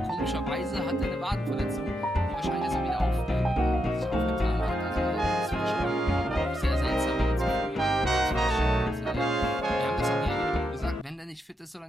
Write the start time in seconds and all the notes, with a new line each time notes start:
0.07 A5, muted upright bass stroke
0.18 A#1 C#3 G#3 A#3 C4 C#4 G#4 C5 G#5
0.46 C#2 A#3 C#4 G#4 C5
0.74 F2 A#3 C#4 G#4 C5
0.92 C#3 G#3 C4
1.02 C3 A#3 C#4 G#4 C5
1.30 A#2 G#3 C4 D4 G4 A#4 D5
1.47 D3 G3 G#3 C4
1.59 G#2 A#2 G#3 D4 G4
1.77 muted upright bass stroke
1.86 G2 A#2 G#3 D4 G4
2.03 A#5
2.15 F2 A#2 G#3 D4 G4 A5
2.32 G#5, muted upright bass stroke
2.42 D#2 D#3 F3 G3 C4 F4 D#5
2.47 G5
2.61 G#5
2.71 C2 D#3 G3 C4 F4
2.75 G5
2.89 F#5
3.00 A#1 D#3 G3 C4 F4 F5
3.18 A#4
3.28 B1 D#3 G3 C4 F4 D#5
3.45 G5
3.55 C2 C3 D#3 F#3 A#3 D#4 F#4 A#4 F#5
3.74 F5
3.84 A#1 C3 A#3 D#4 F#4 D#5
4.02 C5
4.11 C2 D#3 F3 F#3 A3 D#4 F#4 A4 F5
4.40 A1 F3 A3 D#4 F#4
4.57 A3 C4 D#4 F#4 A4 D#5
4.67 F2 D#3 F3 G#3 C4 D#4 F4 G#4 C5 F5
4.71 G#4
4.96 D#2 F3 C4 D#4 G#4
5.12 C3 D#3 G#3 F4 C5 D#5 G#5
5.23 G2 F3 C4 D#4 G#4
5.48 G5
5.52 G#2 C3 D#3 F3 G#3 C4 D#4 F4 G#4 C5 D#5 G#5
5.77 A#2 C#3 G#3 A#3 C#4 F4
5.81 C#4 F4 G#4 A#4 F5
6.07 F2 A#2 G#3 C#4 F4
6.17 C#2
6.24 A#1 G3 A#3 D#4
6.28 C#4 G4 A#4 D#5
6.35 D#2 D#3 G3 C4 C#4 G4 C5
6.45 F5
6.56 D#5
6.62 C#2 D#3 C#4 G4 C5 C#5
6.70 D#5
6.80 G3 C4 D#4 G4 A#4 D#5
6.91 C2 C3 G3 G#3 A#3 C4 G4 A#4
7.19 A#1 G#3 C4 G4 A#4
7.37 G3 C4 D#4 F4 A#4 C5 F5
7.47 G#1 G#3 C4 G4 A#4
7.64 muted upright bass stroke
7.75 G1 G#3 C4 D#4 G4 A#4 C5 G5
8.02 C2 C3 F#3 A#3 D#4 F#4 A#4 C5 F#5
8.06 A#3 D#4 F#4
8.30 A#1 C3 D#3 F#3 A#3 D#4 F#4 D#5
8.34 C5 A#5
8.48 D#3 F#3 A3 F#4 C#5 D#5 A5
8.58 B1 B2 C#3 G#3 A3 D#4 G#4
8.85 C#2 B2 A3 D#4 G#4
9.04 F#3 A3 C#4 D#4 F#4 A4 D#5
9.14 A#2 C#3 G#3 A#3 C#4 F4 G#4 C5 F5
9.42 G#2 A#3 C#4 G#4 C5
9.58 C#3 F3 G#3 F4 C5 C#5 G#5, muted upright bass stroke
9.70 F2 A#3 C#4 G#4 C5
9.98 A#2 C#3 F3 G#3 A#3 C#4 F4 G#4 C5 C#5 G#5
10.25 G2 F3 G3 A#3 D4 F4 G4 A4 A#4 F5
10.42 muted upright bass stroke
10.53 D2 G3 A#3 F4 A4
10.79 C2 C3 G#3 E4
10.84 A#3 E4